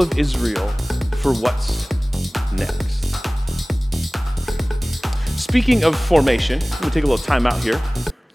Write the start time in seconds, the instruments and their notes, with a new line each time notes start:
0.00 closed hi-hat, tambourine
0.12 kick, closed hi-hat, tambourine
0.23 tambourine
0.34 analog synth bass B1, open hi-hat
0.45 closed hi-hat, tambourine
0.56 kick, clap, closed hi-hat, tambourine
0.68 clap, tambourine
0.79 analog synth bass B1, open hi-hat
0.90 analog synth bass B1, cross-stick, closed hi-hat, tambourine
1.01 kick, closed hi-hat, tambourine
1.12 cross-stick, tambourine
1.24 analog synth bass B1, open hi-hat
1.35 closed hi-hat, tambourine
1.46 kick, clap, closed hi-hat, tambourine
1.57 tambourine
1.68 analog synth bass A1, open hi-hat
1.80 closed hi-hat, tambourine
1.91 kick, closed hi-hat, tambourine
2.02 tambourine
2.13 analog synth bass F#1, open hi-hat
2.24 closed hi-hat, tambourine
2.35 kick, clap, closed hi-hat, tambourine
2.47 tambourine
2.58 analog synth bass F#1, open hi-hat
2.69 analog synth bass F#1, cross-stick, closed hi-hat, tambourine
2.80 kick, closed hi-hat, tambourine
2.92 tambourine
3.03 analog synth bass F#1, open hi-hat
3.14 clap, closed hi-hat, tambourine
3.25 kick, clap, closed hi-hat
3.36 tambourine
3.47 analog synth bass E1, open hi-hat
3.59 closed hi-hat, tambourine
3.70 kick, closed hi-hat, tambourine
3.81 tambourine
3.92 analog synth bass E1, open hi-hat
4.03 closed hi-hat, tambourine
4.15 kick, clap, closed hi-hat, tambourine
4.26 clap, tambourine
4.37 analog synth bass E1, open hi-hat
4.48 analog synth bass E1, cross-stick, closed hi-hat, tambourine
4.59 kick, closed hi-hat, tambourine
4.71 cross-stick, tambourine
4.82 analog synth bass E1, open hi-hat
4.93 closed hi-hat, tambourine
5.04 kick, clap, closed hi-hat, tambourine
5.15 tambourine
5.26 analog synth bass D1, open hi-hat
5.38 closed hi-hat, tambourine
5.49 kick, closed hi-hat, tambourine
5.60 tambourine
5.71 analog synth bass A1, open hi-hat
5.83 closed hi-hat, tambourine
5.94 kick, clap, closed hi-hat
6.05 tambourine
6.16 analog synth bass A1, open hi-hat
6.27 analog synth bass A1, cross-stick, closed hi-hat, tambourine
6.38 kick, closed hi-hat, tambourine
6.50 tambourine
6.61 analog synth bass A1, open hi-hat
6.72 clap, closed hi-hat, tambourine
6.83 kick, clap, closed hi-hat, tambourine
6.94 tambourine
7.06 analog synth bass E1, open hi-hat
7.17 closed hi-hat, tambourine
7.28 kick, closed hi-hat, tambourine
7.39 tambourine
7.51 analog synth bass B1, open hi-hat
7.62 closed hi-hat, tambourine
7.73 kick, clap, closed hi-hat
7.84 clap, tambourine
7.95 analog synth bass B1, open hi-hat
8.07 analog synth bass E1, cross-stick, closed hi-hat, tambourine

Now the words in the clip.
of Israel for what's next. Speaking of formation, I'm going to take a little time out here.